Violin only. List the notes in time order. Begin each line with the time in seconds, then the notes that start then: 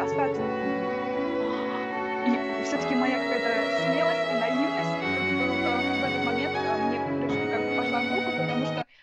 Already playing: C#5
0.36 B4
1.93 A4
2.36 E5
5.02 F#5
6.54 G#5
7.31 F#5
8.48 D#5